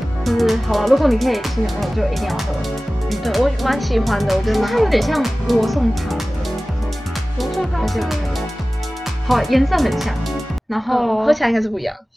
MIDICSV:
0, 0, Header, 1, 6, 480
1, 0, Start_track
1, 0, Key_signature, 2, "major"
1, 0, Tempo, 476190
1, 23, Time_signature, 4, 2, 24, 8
1, 10666, End_track
2, 0, Start_track
2, 0, Title_t, "String section"
2, 0, Program_c, 0, 48
2, 0, Note_on_c, 0, 78, 88
2, 20, Note_on_c, 0, 69, 72
2, 22, Note_on_c, 0, 64, 77
2, 1903, Note_off_c, 0, 78, 0
2, 1923, Note_off_c, 0, 64, 0
2, 1923, Note_off_c, 0, 69, 0
2, 1946, Note_on_c, 0, 61, 80
2, 1948, Note_on_c, 0, 73, 69
2, 1948, Note_on_c, 0, 78, 83
2, 3608, Note_off_c, 0, 61, 0
2, 3609, Note_off_c, 0, 73, 0
2, 3609, Note_off_c, 0, 78, 0
2, 3621, Note_on_c, 0, 61, 82
2, 3622, Note_on_c, 0, 79, 90
2, 3624, Note_on_c, 0, 71, 74
2, 5761, Note_off_c, 0, 61, 0
2, 5761, Note_off_c, 0, 79, 0
2, 5762, Note_off_c, 0, 71, 0
2, 5784, Note_on_c, 0, 62, 81
2, 5785, Note_on_c, 0, 68, 72
2, 5785, Note_on_c, 0, 78, 88
2, 7684, Note_off_c, 0, 62, 0
2, 7685, Note_off_c, 0, 68, 0
2, 7701, Note_on_c, 0, 64, 83
2, 7701, Note_on_c, 0, 69, 73
2, 9603, Note_off_c, 0, 64, 0
2, 9603, Note_off_c, 0, 69, 0
2, 9624, Note_on_c, 0, 61, 81
2, 9625, Note_on_c, 0, 73, 73
2, 10666, Note_off_c, 0, 61, 0
2, 10666, Note_off_c, 0, 73, 0
2, 10666, Note_off_c, 0, 78, 0
2, 10666, End_track
3, 0, Start_track
3, 0, Title_t, "Tine electric piano"
3, 0, Program_c, 1, 4
3, 0, Note_on_c, 1, 52, 90
3, 0, Note_on_c, 1, 57, 81
3, 0, Note_on_c, 1, 61, 77
3, 0, Note_on_c, 1, 66, 101
3, 121, Note_off_c, 1, 52, 0
3, 123, Note_off_c, 1, 57, 0
3, 124, Note_off_c, 1, 61, 0
3, 125, Note_off_c, 1, 66, 0
3, 151, Note_on_c, 1, 52, 93
3, 152, Note_on_c, 1, 57, 85
3, 156, Note_on_c, 1, 61, 83
3, 159, Note_on_c, 1, 66, 104
3, 215, Note_off_c, 1, 52, 0
3, 216, Note_off_c, 1, 57, 0
3, 218, Note_off_c, 1, 61, 0
3, 220, Note_off_c, 1, 66, 0
3, 390, Note_on_c, 1, 52, 72
3, 394, Note_on_c, 1, 57, 69
3, 397, Note_on_c, 1, 61, 66
3, 399, Note_on_c, 1, 66, 83
3, 714, Note_off_c, 1, 52, 0
3, 716, Note_off_c, 1, 57, 0
3, 717, Note_off_c, 1, 61, 0
3, 718, Note_off_c, 1, 66, 0
3, 737, Note_on_c, 1, 52, 92
3, 741, Note_on_c, 1, 57, 91
3, 744, Note_on_c, 1, 61, 90
3, 747, Note_on_c, 1, 66, 106
3, 818, Note_off_c, 1, 52, 0
3, 821, Note_off_c, 1, 57, 0
3, 822, Note_off_c, 1, 61, 0
3, 824, Note_off_c, 1, 66, 0
3, 1456, Note_on_c, 1, 52, 86
3, 1459, Note_on_c, 1, 57, 78
3, 1461, Note_on_c, 1, 61, 77
3, 1462, Note_on_c, 1, 66, 92
3, 1538, Note_off_c, 1, 52, 0
3, 1539, Note_off_c, 1, 57, 0
3, 1540, Note_off_c, 1, 61, 0
3, 1541, Note_off_c, 1, 66, 0
3, 1591, Note_on_c, 1, 52, 89
3, 1594, Note_on_c, 1, 57, 83
3, 1597, Note_on_c, 1, 61, 80
3, 1598, Note_on_c, 1, 66, 100
3, 1802, Note_off_c, 1, 52, 0
3, 1804, Note_off_c, 1, 57, 0
3, 1805, Note_off_c, 1, 61, 0
3, 1806, Note_off_c, 1, 66, 0
3, 1830, Note_on_c, 1, 52, 74
3, 1834, Note_on_c, 1, 57, 67
3, 1838, Note_on_c, 1, 61, 70
3, 1840, Note_on_c, 1, 66, 85
3, 1926, Note_off_c, 1, 52, 0
3, 1929, Note_off_c, 1, 57, 0
3, 1930, Note_off_c, 1, 61, 0
3, 1931, Note_off_c, 1, 66, 0
3, 2070, Note_on_c, 1, 50, 73
3, 2075, Note_on_c, 1, 57, 67
3, 2075, Note_on_c, 1, 61, 72
3, 2079, Note_on_c, 1, 66, 84
3, 2282, Note_off_c, 1, 50, 0
3, 2284, Note_off_c, 1, 57, 0
3, 2284, Note_off_c, 1, 61, 0
3, 2286, Note_off_c, 1, 66, 0
3, 2311, Note_on_c, 1, 50, 91
3, 2314, Note_on_c, 1, 57, 84
3, 2318, Note_on_c, 1, 61, 86
3, 2320, Note_on_c, 1, 69, 101
3, 2634, Note_off_c, 1, 50, 0
3, 2636, Note_off_c, 1, 57, 0
3, 2638, Note_off_c, 1, 61, 0
3, 2639, Note_off_c, 1, 69, 0
3, 2657, Note_on_c, 1, 50, 81
3, 2659, Note_on_c, 1, 57, 76
3, 2662, Note_on_c, 1, 61, 76
3, 2666, Note_on_c, 1, 66, 86
3, 2785, Note_off_c, 1, 50, 0
3, 2786, Note_off_c, 1, 57, 0
3, 2788, Note_off_c, 1, 61, 0
3, 2790, Note_off_c, 1, 66, 0
3, 2896, Note_on_c, 1, 50, 88
3, 2896, Note_on_c, 1, 57, 78
3, 2900, Note_on_c, 1, 61, 78
3, 2903, Note_on_c, 1, 66, 91
3, 3002, Note_off_c, 1, 50, 0
3, 3002, Note_off_c, 1, 57, 0
3, 3004, Note_off_c, 1, 61, 0
3, 3005, Note_off_c, 1, 66, 0
3, 3031, Note_on_c, 1, 50, 92
3, 3032, Note_on_c, 1, 57, 88
3, 3035, Note_on_c, 1, 61, 87
3, 3039, Note_on_c, 1, 66, 108
3, 3095, Note_off_c, 1, 50, 0
3, 3096, Note_off_c, 1, 57, 0
3, 3098, Note_off_c, 1, 61, 0
3, 3100, Note_off_c, 1, 66, 0
3, 3620, Note_on_c, 1, 49, 93
3, 3622, Note_on_c, 1, 57, 80
3, 3624, Note_on_c, 1, 59, 83
3, 3627, Note_on_c, 1, 67, 100
3, 3964, Note_off_c, 1, 49, 0
3, 3965, Note_off_c, 1, 57, 0
3, 3966, Note_off_c, 1, 59, 0
3, 3967, Note_off_c, 1, 67, 0
3, 3991, Note_on_c, 1, 49, 97
3, 3994, Note_on_c, 1, 57, 85
3, 3998, Note_on_c, 1, 59, 87
3, 4001, Note_on_c, 1, 67, 105
3, 4056, Note_off_c, 1, 49, 0
3, 4057, Note_off_c, 1, 57, 0
3, 4059, Note_off_c, 1, 59, 0
3, 4061, Note_off_c, 1, 67, 0
3, 4236, Note_on_c, 1, 49, 76
3, 4236, Note_on_c, 1, 57, 66
3, 4241, Note_on_c, 1, 59, 66
3, 4245, Note_on_c, 1, 67, 84
3, 4557, Note_off_c, 1, 49, 0
3, 4557, Note_off_c, 1, 57, 0
3, 4559, Note_off_c, 1, 59, 0
3, 4561, Note_off_c, 1, 67, 0
3, 4574, Note_on_c, 1, 49, 94
3, 4578, Note_on_c, 1, 57, 85
3, 4581, Note_on_c, 1, 59, 84
3, 4584, Note_on_c, 1, 67, 109
3, 4657, Note_off_c, 1, 49, 0
3, 4659, Note_off_c, 1, 57, 0
3, 4661, Note_off_c, 1, 59, 0
3, 4662, Note_off_c, 1, 67, 0
3, 5293, Note_on_c, 1, 49, 84
3, 5298, Note_on_c, 1, 57, 78
3, 5298, Note_on_c, 1, 59, 81
3, 5302, Note_on_c, 1, 67, 97
3, 5377, Note_off_c, 1, 49, 0
3, 5379, Note_off_c, 1, 57, 0
3, 5379, Note_off_c, 1, 59, 0
3, 5381, Note_off_c, 1, 67, 0
3, 5431, Note_on_c, 1, 49, 88
3, 5434, Note_on_c, 1, 57, 81
3, 5436, Note_on_c, 1, 59, 84
3, 5438, Note_on_c, 1, 67, 98
3, 5642, Note_off_c, 1, 49, 0
3, 5643, Note_off_c, 1, 57, 0
3, 5645, Note_off_c, 1, 59, 0
3, 5646, Note_off_c, 1, 67, 0
3, 5672, Note_on_c, 1, 49, 75
3, 5674, Note_on_c, 1, 57, 69
3, 5676, Note_on_c, 1, 59, 70
3, 5679, Note_on_c, 1, 67, 82
3, 5767, Note_off_c, 1, 49, 0
3, 5768, Note_off_c, 1, 57, 0
3, 5769, Note_off_c, 1, 59, 0
3, 5771, Note_off_c, 1, 67, 0
3, 5912, Note_on_c, 1, 52, 74
3, 5915, Note_on_c, 1, 56, 69
3, 5918, Note_on_c, 1, 62, 71
3, 5919, Note_on_c, 1, 66, 85
3, 6122, Note_off_c, 1, 52, 0
3, 6124, Note_off_c, 1, 56, 0
3, 6125, Note_off_c, 1, 62, 0
3, 6126, Note_off_c, 1, 66, 0
3, 6150, Note_on_c, 1, 52, 95
3, 6153, Note_on_c, 1, 56, 88
3, 6156, Note_on_c, 1, 62, 89
3, 6159, Note_on_c, 1, 68, 100
3, 6474, Note_off_c, 1, 52, 0
3, 6476, Note_off_c, 1, 56, 0
3, 6477, Note_off_c, 1, 62, 0
3, 6479, Note_off_c, 1, 68, 0
3, 6498, Note_on_c, 1, 52, 83
3, 6500, Note_on_c, 1, 56, 74
3, 6503, Note_on_c, 1, 62, 77
3, 6506, Note_on_c, 1, 66, 92
3, 6626, Note_off_c, 1, 52, 0
3, 6627, Note_off_c, 1, 56, 0
3, 6629, Note_off_c, 1, 62, 0
3, 6630, Note_off_c, 1, 66, 0
3, 6736, Note_on_c, 1, 52, 89
3, 6740, Note_on_c, 1, 56, 79
3, 6743, Note_on_c, 1, 62, 78
3, 6743, Note_on_c, 1, 66, 97
3, 6842, Note_off_c, 1, 52, 0
3, 6844, Note_off_c, 1, 56, 0
3, 6845, Note_off_c, 1, 62, 0
3, 6846, Note_off_c, 1, 66, 0
3, 6873, Note_on_c, 1, 52, 99
3, 6876, Note_on_c, 1, 56, 85
3, 6879, Note_on_c, 1, 62, 91
3, 6882, Note_on_c, 1, 66, 108
3, 6937, Note_off_c, 1, 52, 0
3, 6938, Note_off_c, 1, 56, 0
3, 6940, Note_off_c, 1, 62, 0
3, 6941, Note_off_c, 1, 66, 0
3, 7461, Note_on_c, 1, 52, 91
3, 7461, Note_on_c, 1, 57, 82
3, 7464, Note_on_c, 1, 61, 86
3, 7467, Note_on_c, 1, 66, 97
3, 7804, Note_off_c, 1, 52, 0
3, 7805, Note_off_c, 1, 57, 0
3, 7806, Note_off_c, 1, 61, 0
3, 7807, Note_off_c, 1, 66, 0
3, 7835, Note_on_c, 1, 52, 90
3, 7839, Note_on_c, 1, 57, 87
3, 7843, Note_on_c, 1, 61, 87
3, 7844, Note_on_c, 1, 66, 105
3, 7898, Note_off_c, 1, 52, 0
3, 7900, Note_off_c, 1, 57, 0
3, 7901, Note_off_c, 1, 61, 0
3, 7902, Note_off_c, 1, 66, 0
3, 8078, Note_on_c, 1, 52, 74
3, 8079, Note_on_c, 1, 57, 71
3, 8082, Note_on_c, 1, 61, 66
3, 8085, Note_on_c, 1, 66, 85
3, 8398, Note_off_c, 1, 52, 0
3, 8398, Note_off_c, 1, 57, 0
3, 8400, Note_off_c, 1, 61, 0
3, 8401, Note_off_c, 1, 66, 0
3, 8419, Note_on_c, 1, 52, 101
3, 8422, Note_on_c, 1, 57, 88
3, 8427, Note_on_c, 1, 61, 91
3, 8429, Note_on_c, 1, 66, 106
3, 8500, Note_off_c, 1, 52, 0
3, 8501, Note_off_c, 1, 57, 0
3, 8503, Note_off_c, 1, 61, 0
3, 8504, Note_off_c, 1, 66, 0
3, 9380, Note_on_c, 1, 52, 78
3, 9382, Note_on_c, 1, 57, 74
3, 9385, Note_on_c, 1, 61, 73
3, 9387, Note_on_c, 1, 66, 91
3, 9460, Note_off_c, 1, 52, 0
3, 9461, Note_off_c, 1, 57, 0
3, 9463, Note_off_c, 1, 61, 0
3, 9463, Note_off_c, 1, 66, 0
3, 9755, Note_on_c, 1, 50, 77
3, 9756, Note_on_c, 1, 57, 70
3, 9759, Note_on_c, 1, 61, 72
3, 9764, Note_on_c, 1, 66, 85
3, 9964, Note_off_c, 1, 50, 0
3, 9964, Note_off_c, 1, 57, 0
3, 9966, Note_off_c, 1, 61, 0
3, 9969, Note_off_c, 1, 66, 0
3, 9989, Note_on_c, 1, 50, 93
3, 9993, Note_on_c, 1, 57, 86
3, 9995, Note_on_c, 1, 61, 86
3, 9998, Note_on_c, 1, 69, 103
3, 10313, Note_off_c, 1, 50, 0
3, 10316, Note_off_c, 1, 57, 0
3, 10316, Note_off_c, 1, 61, 0
3, 10318, Note_off_c, 1, 69, 0
3, 10340, Note_on_c, 1, 50, 86
3, 10342, Note_on_c, 1, 57, 73
3, 10346, Note_on_c, 1, 61, 73
3, 10348, Note_on_c, 1, 66, 90
3, 10467, Note_off_c, 1, 50, 0
3, 10468, Note_off_c, 1, 57, 0
3, 10470, Note_off_c, 1, 61, 0
3, 10471, Note_off_c, 1, 66, 0
3, 10579, Note_on_c, 1, 50, 87
3, 10582, Note_on_c, 1, 57, 81
3, 10585, Note_on_c, 1, 61, 79
3, 10588, Note_on_c, 1, 66, 95
3, 10666, Note_off_c, 1, 50, 0
3, 10666, Note_off_c, 1, 57, 0
3, 10666, Note_off_c, 1, 61, 0
3, 10666, Note_off_c, 1, 66, 0
3, 10666, End_track
4, 0, Start_track
4, 0, Title_t, "Slap bass"
4, 0, Program_c, 2, 36
4, 21, Note_on_c, 2, 42, 91
4, 123, Note_off_c, 2, 42, 0
4, 263, Note_on_c, 2, 42, 78
4, 363, Note_off_c, 2, 42, 0
4, 397, Note_on_c, 2, 40, 97
4, 569, Note_off_c, 2, 40, 0
4, 637, Note_on_c, 2, 40, 95
4, 716, Note_off_c, 2, 40, 0
4, 1836, Note_on_c, 2, 30, 93
4, 1915, Note_off_c, 2, 30, 0
4, 1941, Note_on_c, 2, 38, 93
4, 2043, Note_off_c, 2, 38, 0
4, 2180, Note_on_c, 2, 38, 80
4, 2282, Note_off_c, 2, 38, 0
4, 2315, Note_on_c, 2, 33, 93
4, 2488, Note_off_c, 2, 33, 0
4, 2556, Note_on_c, 2, 33, 99
4, 2635, Note_off_c, 2, 33, 0
4, 2902, Note_on_c, 2, 33, 98
4, 3003, Note_off_c, 2, 33, 0
4, 3274, Note_on_c, 2, 38, 94
4, 3354, Note_off_c, 2, 38, 0
4, 3862, Note_on_c, 2, 33, 89
4, 3963, Note_off_c, 2, 33, 0
4, 4100, Note_on_c, 2, 33, 77
4, 4202, Note_off_c, 2, 33, 0
4, 4234, Note_on_c, 2, 31, 92
4, 4407, Note_off_c, 2, 31, 0
4, 4474, Note_on_c, 2, 43, 96
4, 4554, Note_off_c, 2, 43, 0
4, 5060, Note_on_c, 2, 33, 85
4, 5162, Note_off_c, 2, 33, 0
4, 5436, Note_on_c, 2, 33, 96
4, 5739, Note_off_c, 2, 33, 0
4, 5782, Note_on_c, 2, 40, 89
4, 5883, Note_off_c, 2, 40, 0
4, 6018, Note_on_c, 2, 40, 83
4, 6121, Note_off_c, 2, 40, 0
4, 6154, Note_on_c, 2, 38, 100
4, 6327, Note_off_c, 2, 38, 0
4, 6394, Note_on_c, 2, 38, 96
4, 6474, Note_off_c, 2, 38, 0
4, 6741, Note_on_c, 2, 38, 97
4, 6842, Note_off_c, 2, 38, 0
4, 7114, Note_on_c, 2, 40, 100
4, 7194, Note_off_c, 2, 40, 0
4, 7702, Note_on_c, 2, 42, 92
4, 7803, Note_off_c, 2, 42, 0
4, 7940, Note_on_c, 2, 42, 78
4, 8042, Note_off_c, 2, 42, 0
4, 8075, Note_on_c, 2, 40, 98
4, 8248, Note_off_c, 2, 40, 0
4, 8315, Note_on_c, 2, 40, 96
4, 8395, Note_off_c, 2, 40, 0
4, 9381, Note_on_c, 2, 30, 89
4, 9483, Note_off_c, 2, 30, 0
4, 9624, Note_on_c, 2, 38, 89
4, 9724, Note_off_c, 2, 38, 0
4, 9862, Note_on_c, 2, 38, 77
4, 9963, Note_off_c, 2, 38, 0
4, 9996, Note_on_c, 2, 33, 96
4, 10168, Note_off_c, 2, 33, 0
4, 10237, Note_on_c, 2, 33, 101
4, 10316, Note_off_c, 2, 33, 0
4, 10584, Note_on_c, 2, 33, 95
4, 10666, Note_off_c, 2, 33, 0
4, 10666, End_track
5, 0, Start_track
5, 0, Title_t, "Muted slap bass strokes"
5, 1701, Note_on_c, 9, 29, 41
5, 1802, Note_off_c, 9, 29, 0
5, 10666, End_track
6, 0, Start_track
6, 0, Title_t, "Drums"
6, 22, Note_on_c, 9, 36, 109
6, 122, Note_off_c, 9, 36, 0
6, 263, Note_on_c, 9, 46, 95
6, 364, Note_off_c, 9, 46, 0
6, 398, Note_on_c, 9, 42, 70
6, 499, Note_off_c, 9, 42, 0
6, 499, Note_on_c, 9, 39, 120
6, 502, Note_on_c, 9, 36, 111
6, 600, Note_off_c, 9, 39, 0
6, 602, Note_off_c, 9, 36, 0
6, 639, Note_on_c, 9, 42, 54
6, 740, Note_off_c, 9, 42, 0
6, 743, Note_on_c, 9, 46, 87
6, 844, Note_off_c, 9, 46, 0
6, 879, Note_on_c, 9, 42, 65
6, 980, Note_off_c, 9, 42, 0
6, 981, Note_on_c, 9, 36, 105
6, 981, Note_on_c, 9, 39, 36
6, 1082, Note_off_c, 9, 36, 0
6, 1082, Note_off_c, 9, 39, 0
6, 1118, Note_on_c, 9, 42, 55
6, 1218, Note_off_c, 9, 42, 0
6, 1222, Note_on_c, 9, 46, 100
6, 1323, Note_off_c, 9, 46, 0
6, 1356, Note_on_c, 9, 42, 65
6, 1457, Note_off_c, 9, 42, 0
6, 1458, Note_on_c, 9, 39, 123
6, 1461, Note_on_c, 9, 38, 102
6, 1462, Note_on_c, 9, 36, 118
6, 1559, Note_off_c, 9, 39, 0
6, 1562, Note_off_c, 9, 38, 0
6, 1563, Note_off_c, 9, 36, 0
6, 1702, Note_on_c, 9, 46, 83
6, 1803, Note_off_c, 9, 46, 0
6, 1839, Note_on_c, 9, 38, 73
6, 1839, Note_on_c, 9, 42, 60
6, 1940, Note_off_c, 9, 38, 0
6, 1940, Note_off_c, 9, 42, 0
6, 1942, Note_on_c, 9, 36, 119
6, 2043, Note_off_c, 9, 36, 0
6, 2182, Note_on_c, 9, 46, 105
6, 2282, Note_off_c, 9, 46, 0
6, 2317, Note_on_c, 9, 42, 67
6, 2418, Note_off_c, 9, 42, 0
6, 2418, Note_on_c, 9, 39, 127
6, 2422, Note_on_c, 9, 36, 118
6, 2519, Note_off_c, 9, 39, 0
6, 2522, Note_off_c, 9, 36, 0
6, 2557, Note_on_c, 9, 42, 56
6, 2658, Note_off_c, 9, 42, 0
6, 2664, Note_on_c, 9, 46, 92
6, 2765, Note_off_c, 9, 46, 0
6, 2798, Note_on_c, 9, 42, 68
6, 2899, Note_off_c, 9, 42, 0
6, 2902, Note_on_c, 9, 36, 112
6, 3003, Note_off_c, 9, 36, 0
6, 3039, Note_on_c, 9, 42, 54
6, 3140, Note_off_c, 9, 42, 0
6, 3140, Note_on_c, 9, 46, 108
6, 3241, Note_off_c, 9, 46, 0
6, 3275, Note_on_c, 9, 42, 68
6, 3376, Note_off_c, 9, 42, 0
6, 3376, Note_on_c, 9, 39, 123
6, 3382, Note_on_c, 9, 36, 127
6, 3476, Note_off_c, 9, 39, 0
6, 3483, Note_off_c, 9, 36, 0
6, 3621, Note_on_c, 9, 46, 89
6, 3722, Note_off_c, 9, 46, 0
6, 3756, Note_on_c, 9, 42, 65
6, 3857, Note_off_c, 9, 42, 0
6, 3862, Note_on_c, 9, 36, 117
6, 3963, Note_off_c, 9, 36, 0
6, 4100, Note_on_c, 9, 46, 106
6, 4201, Note_off_c, 9, 46, 0
6, 4235, Note_on_c, 9, 42, 69
6, 4336, Note_off_c, 9, 42, 0
6, 4337, Note_on_c, 9, 39, 120
6, 4342, Note_on_c, 9, 36, 118
6, 4437, Note_off_c, 9, 39, 0
6, 4443, Note_off_c, 9, 36, 0
6, 4475, Note_on_c, 9, 42, 51
6, 4576, Note_off_c, 9, 42, 0
6, 4580, Note_on_c, 9, 46, 93
6, 4681, Note_off_c, 9, 46, 0
6, 4715, Note_on_c, 9, 42, 65
6, 4815, Note_off_c, 9, 42, 0
6, 4816, Note_on_c, 9, 39, 35
6, 4822, Note_on_c, 9, 36, 115
6, 4917, Note_off_c, 9, 39, 0
6, 4923, Note_off_c, 9, 36, 0
6, 4954, Note_on_c, 9, 42, 50
6, 5055, Note_off_c, 9, 42, 0
6, 5057, Note_on_c, 9, 46, 108
6, 5158, Note_off_c, 9, 46, 0
6, 5193, Note_on_c, 9, 42, 66
6, 5293, Note_off_c, 9, 42, 0
6, 5293, Note_on_c, 9, 39, 124
6, 5301, Note_on_c, 9, 36, 121
6, 5394, Note_off_c, 9, 39, 0
6, 5402, Note_off_c, 9, 36, 0
6, 5538, Note_on_c, 9, 46, 89
6, 5639, Note_off_c, 9, 46, 0
6, 5674, Note_on_c, 9, 42, 59
6, 5775, Note_off_c, 9, 42, 0
6, 5781, Note_on_c, 9, 36, 120
6, 5882, Note_off_c, 9, 36, 0
6, 6021, Note_on_c, 9, 46, 107
6, 6122, Note_off_c, 9, 46, 0
6, 6154, Note_on_c, 9, 42, 62
6, 6255, Note_off_c, 9, 42, 0
6, 6256, Note_on_c, 9, 39, 118
6, 6261, Note_on_c, 9, 36, 122
6, 6357, Note_off_c, 9, 39, 0
6, 6362, Note_off_c, 9, 36, 0
6, 6395, Note_on_c, 9, 42, 50
6, 6496, Note_off_c, 9, 42, 0
6, 6501, Note_on_c, 9, 46, 97
6, 6602, Note_off_c, 9, 46, 0
6, 6636, Note_on_c, 9, 42, 64
6, 6737, Note_off_c, 9, 42, 0
6, 6741, Note_on_c, 9, 36, 115
6, 6842, Note_off_c, 9, 36, 0
6, 6877, Note_on_c, 9, 42, 52
6, 6978, Note_off_c, 9, 42, 0
6, 6981, Note_on_c, 9, 46, 108
6, 7082, Note_off_c, 9, 46, 0
6, 7118, Note_on_c, 9, 42, 61
6, 7218, Note_on_c, 9, 39, 121
6, 7219, Note_off_c, 9, 42, 0
6, 7222, Note_on_c, 9, 36, 122
6, 7319, Note_off_c, 9, 39, 0
6, 7323, Note_off_c, 9, 36, 0
6, 7462, Note_on_c, 9, 46, 89
6, 7562, Note_off_c, 9, 46, 0
6, 7598, Note_on_c, 9, 42, 62
6, 7699, Note_off_c, 9, 42, 0
6, 7702, Note_on_c, 9, 36, 122
6, 7803, Note_off_c, 9, 36, 0
6, 7942, Note_on_c, 9, 46, 107
6, 8043, Note_off_c, 9, 46, 0
6, 8079, Note_on_c, 9, 42, 61
6, 8180, Note_off_c, 9, 42, 0
6, 8180, Note_on_c, 9, 39, 118
6, 8182, Note_on_c, 9, 36, 127
6, 8281, Note_off_c, 9, 39, 0
6, 8283, Note_off_c, 9, 36, 0
6, 8318, Note_on_c, 9, 42, 50
6, 8419, Note_off_c, 9, 42, 0
6, 8423, Note_on_c, 9, 46, 94
6, 8523, Note_off_c, 9, 46, 0
6, 8559, Note_on_c, 9, 42, 62
6, 8660, Note_off_c, 9, 42, 0
6, 8661, Note_on_c, 9, 39, 33
6, 8663, Note_on_c, 9, 36, 117
6, 8762, Note_off_c, 9, 39, 0
6, 8764, Note_off_c, 9, 36, 0
6, 8799, Note_on_c, 9, 42, 50
6, 8900, Note_off_c, 9, 42, 0
6, 8903, Note_on_c, 9, 46, 111
6, 9004, Note_off_c, 9, 46, 0
6, 9038, Note_on_c, 9, 42, 60
6, 9139, Note_off_c, 9, 42, 0
6, 9139, Note_on_c, 9, 39, 117
6, 9143, Note_on_c, 9, 36, 122
6, 9240, Note_off_c, 9, 39, 0
6, 9244, Note_off_c, 9, 36, 0
6, 9384, Note_on_c, 9, 46, 89
6, 9485, Note_off_c, 9, 46, 0
6, 9519, Note_on_c, 9, 42, 59
6, 9620, Note_off_c, 9, 42, 0
6, 9624, Note_on_c, 9, 36, 122
6, 9725, Note_off_c, 9, 36, 0
6, 9863, Note_on_c, 9, 46, 108
6, 9964, Note_off_c, 9, 46, 0
6, 9999, Note_on_c, 9, 42, 61
6, 10098, Note_on_c, 9, 39, 114
6, 10100, Note_off_c, 9, 42, 0
6, 10104, Note_on_c, 9, 36, 113
6, 10199, Note_off_c, 9, 39, 0
6, 10205, Note_off_c, 9, 36, 0
6, 10240, Note_on_c, 9, 42, 49
6, 10341, Note_off_c, 9, 42, 0
6, 10343, Note_on_c, 9, 46, 93
6, 10444, Note_off_c, 9, 46, 0
6, 10478, Note_on_c, 9, 42, 59
6, 10579, Note_off_c, 9, 42, 0
6, 10584, Note_on_c, 9, 36, 117
6, 10666, Note_off_c, 9, 36, 0
6, 10666, End_track
0, 0, End_of_file